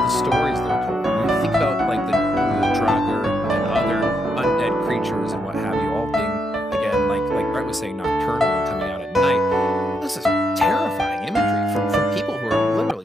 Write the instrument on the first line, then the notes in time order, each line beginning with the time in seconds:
grand piano
Already playing: B1 B2 B5
0.13 F#3 D4 F#4
0.32 B1 B2 G5
0.52 F#3 D4 F#4
0.69 B1 B2 F#5
0.88 F#3 D4 F#4
1.04 A1 A2 C#5
1.23 F#3 C#4 F#4
1.29 D5
1.42 A1 A2
1.54 E5
1.62 F#3 C#4 F#4
1.79 A1 A2 F#5
1.97 F#3 C#4 F#4
2.13 G1 G2 E5
2.33 G3 B3 E4
2.37 F#5
2.50 G1 G2
2.63 G5
2.70 G3 B3 E4
2.88 G1 G2 A5
3.07 G3 B3 E4
3.24 G1 G2 C#5
3.43 E3 A3 E4
3.50 D5
3.63 G1 G2
3.75 E5
3.84 E3 A3 E4
4.02 F#1 F#2 D5
4.25 F#3 A3 D4
4.43 A1 A2 B4
4.66 F#3 A3 D4
4.87 A1 A2 A4
5.10 F#3 A3 D4
5.32 A1 A2
5.54 E3 A3 C#4
5.73 D2 A4
6.14 A3 D4 E5
6.54 D5
6.72 C#5
6.93 D2 B4
7.30 C#4 E4 A4
8.04 D2 A4
8.41 D4 F#4 E5
8.81 D5
9.15 F#2 B4
9.51 D4 F#4 A4
10.25 G2 E5
10.61 D4 B4 A5
11.00 G5
11.35 G#2 F5
11.75 D4 B4
11.94 D5
12.51 A2 E3 E4 A4 C#5